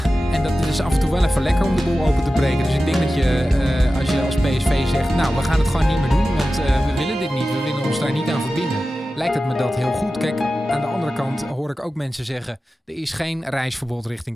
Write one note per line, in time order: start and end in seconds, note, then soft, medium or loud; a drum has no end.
0.04 0.46 F1 medium
0.04 2.34 C3 medium
0.04 1.47 F3 medium
0.04 2.34 G#3 medium
0.04 1.47 G#3 soft
0.04 1.48 C4 medium
0.04 0.33 F4 medium
0.04 6.93 F4 medium
0.04 0.33 G#4 medium
0.04 0.31 F5 medium
0.04 kick loud
0.04 crash medium
0.33 0.88 G#4 medium
0.33 0.87 F5 loud
0.33 closed hi-hat medium
0.48 0.89 F1 medium
0.48 0.76 D#4 medium
0.48 closed hi-hat medium
0.63 snare loud
0.63 clap medium
0.77 closed hi-hat soft
0.90 1.45 F1 medium
0.90 1.06 C4 medium
0.90 1.19 A#4 medium
0.90 1.21 G5 medium
0.90 kick medium
0.90 closed hi-hat medium
1.06 closed hi-hat soft
1.19 1.48 C5 medium
1.19 1.47 G#5 medium
1.19 kick medium
1.19 closed hi-hat medium
1.35 1.49 C4 medium
1.35 snare soft
1.48 2.03 F1 medium
1.48 1.75 F3 soft
1.48 1.75 G#3 soft
1.48 1.76 C4 soft
1.48 2.04 C5 medium
1.48 2.03 G#5 loud
1.48 kick medium
1.48 closed hi-hat medium
1.64 1.78 A#3 medium
1.64 closed hi-hat medium
1.78 2.19 C4 medium
1.78 snare loud
1.78 clap medium
2.05 2.34 C2 medium
2.05 2.34 G#4 medium
2.05 2.33 F5 medium
2.05 kick medium
2.05 open hi-hat medium
2.22 closed hi-hat medium
2.34 2.76 C#2 medium
2.34 4.64 C#3 medium
2.34 2.74 F3 medium
2.34 2.74 G#3 medium
2.34 9.24 G#3 medium
2.34 2.74 C#4 medium
2.34 2.64 F4 medium
2.34 2.63 G#4 medium
2.34 2.65 F5 medium
2.34 closed hi-hat medium
2.50 closed hi-hat soft
2.63 2.92 G4 medium
2.63 2.94 D#5 medium
2.63 closed hi-hat medium
2.79 3.19 D#2 medium
2.79 3.07 D#4 medium
2.79 closed hi-hat medium
2.92 4.05 F4 medium
2.92 4.12 C#5 medium
2.92 snare loud
2.92 clap medium
3.08 closed hi-hat soft
3.22 3.49 F2 medium
3.22 3.36 C#4 medium
3.22 kick medium
3.22 closed hi-hat medium
3.37 closed hi-hat soft
3.51 4.34 C#2 loud
3.51 3.77 F3 soft
3.51 3.77 G#3 soft
3.51 3.77 C#4 soft
3.51 kick medium
3.51 closed hi-hat medium
3.65 3.80 C#4 medium
3.65 snare soft
3.65 closed hi-hat soft
3.80 kick medium
3.80 closed hi-hat medium
3.94 4.09 C4 medium
3.94 closed hi-hat medium
4.08 4.50 C#4 medium
4.08 4.63 G#4 medium
4.08 4.68 D#5 medium
4.08 snare loud
4.08 clap medium
4.24 closed hi-hat soft
4.38 4.65 G1 medium
4.38 kick medium
4.38 open hi-hat medium
4.52 closed hi-hat medium
4.66 5.07 F1 loud
4.66 6.95 C3 medium
4.66 5.05 F3 medium
4.66 5.05 G#3 medium
4.66 5.05 C4 medium
4.66 4.94 F4 loud
4.66 4.94 G#4 medium
4.66 6.08 A#4 medium
4.66 4.93 F5 loud
4.66 6.08 A#5 loud
4.66 kick loud
4.66 closed hi-hat medium
4.80 closed hi-hat soft
4.94 5.78 G#4 medium
4.94 5.84 F5 loud
4.94 closed hi-hat medium
5.10 5.50 F1 medium
5.10 5.37 D#4 medium
5.10 closed hi-hat medium
5.23 snare loud
5.23 clap medium
5.38 closed hi-hat soft
5.53 6.07 F1 medium
5.53 5.67 C4 medium
5.53 kick medium
5.53 closed hi-hat medium
5.67 closed hi-hat soft
5.81 6.09 C5 medium
5.81 6.11 G#5 loud
5.81 kick medium
5.81 closed hi-hat medium
5.97 6.10 C4 medium
6.11 6.64 F1 medium
6.11 6.96 G#4 medium
6.11 6.65 C#5 medium
6.11 6.96 G#5 medium
6.11 6.70 A#5 loud
6.11 kick medium
6.11 closed hi-hat medium
6.25 6.39 A#3 medium
6.25 closed hi-hat medium
6.39 6.80 C4 medium
6.39 snare loud
6.39 clap medium
6.54 closed hi-hat soft
6.68 6.95 C#2 medium
6.68 8.67 D#5 medium
6.68 8.66 G#5 loud
6.68 kick loud
6.68 open hi-hat medium
6.82 closed hi-hat soft
6.96 9.26 A#2 medium
6.96 9.26 D#4 medium
6.96 7.25 F4 loud
6.96 8.10 C5 medium
6.96 8.10 C6 medium
7.40 7.68 D#4 medium
7.83 9.24 D#3 medium
7.83 9.24 G#3 soft
7.83 9.24 A#3 medium
7.83 7.97 C4 medium
8.12 9.25 A#4 medium
8.12 9.25 A#5 loud
8.27 8.41 A#3 medium
8.56 8.69 C4 medium
8.70 9.11 C4 medium
9.26 11.53 A#2 medium
9.26 11.53 G#3 medium
9.26 11.53 D#4 medium
9.26 9.55 G#4 medium
9.26 9.57 F5 loud
9.55 9.84 G4 medium
9.55 9.85 D#5 medium
9.83 10.40 D#5 medium
9.83 10.39 G#5 loud
10.14 11.53 G#3 medium
10.14 11.53 A#3 medium
10.14 11.53 D#4 medium
10.41 10.70 D#5 medium
10.41 10.71 G#5 medium
10.69 11.53 G#4 medium
10.69 11.53 F5 loud